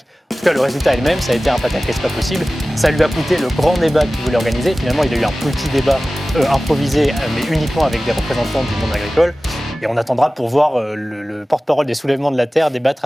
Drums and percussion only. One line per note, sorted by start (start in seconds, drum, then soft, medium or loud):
0.31 snare medium
0.43 snare medium
0.56 snare medium
0.69 snare loud
0.80 kick loud
0.80 ride loud
0.93 kick medium
1.06 kick medium
1.06 snare soft
1.06 ride medium
1.19 kick medium
1.32 snare loud
1.32 ride loud
1.45 kick loud
1.58 kick medium
1.58 ride medium
1.70 kick medium
1.83 kick loud
1.83 ride loud
1.96 kick medium
2.10 ride medium
2.22 kick medium
2.35 snare loud
2.35 ride loud
2.47 kick loud
2.60 kick medium
2.60 ride medium
2.86 kick loud
2.86 ride loud
2.99 kick medium
3.12 kick medium
3.12 ride medium
3.38 snare loud
3.38 ride loud
3.50 kick medium
3.63 kick medium
3.63 ride medium
3.76 kick medium
3.88 ride loud
4.01 kick medium
4.14 kick medium
4.14 ride medium
4.27 kick medium
4.40 snare loud
4.40 ride loud
4.52 kick medium
4.66 ride medium
4.77 kick loud
4.90 kick loud
4.90 ride loud
5.03 kick medium
5.15 kick medium
5.15 snare soft
5.15 ride medium
5.28 kick medium
5.41 snare loud
5.41 ride loud
5.53 kick loud
5.66 kick medium
5.66 ride medium
5.78 kick medium
5.91 kick loud
5.91 ride loud
6.04 kick medium
6.16 ride medium
6.29 kick medium
6.42 snare loud
6.42 ride loud
6.54 kick medium
6.67 kick medium
6.67 ride medium
6.92 kick loud
6.92 ride loud
7.05 kick medium
7.16 kick medium
7.16 ride medium
7.42 snare loud
7.42 ride loud
7.55 kick medium
7.67 kick medium
7.67 ride medium
7.80 kick medium
7.93 kick loud
7.93 ride loud
8.18 kick loud
8.18 ride medium
8.45 snare medium
8.56 high tom medium
8.68 mid tom medium
8.81 floor tom loud
8.94 kick loud
8.94 snare medium
9.44 kick loud
9.44 crash medium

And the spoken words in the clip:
En tout cas, le résultat est le même, ça a été un pataquès pas possible. Ça lui a coûté le grand débat qu'il voulait organiser. Finalement, il a eu un petit débat euh, improvisé, euh, mais uniquement avec des représentants du monde agricole. Et on attendra pour voir euh, le, le porte-parole des soulèvements de la Terre débattre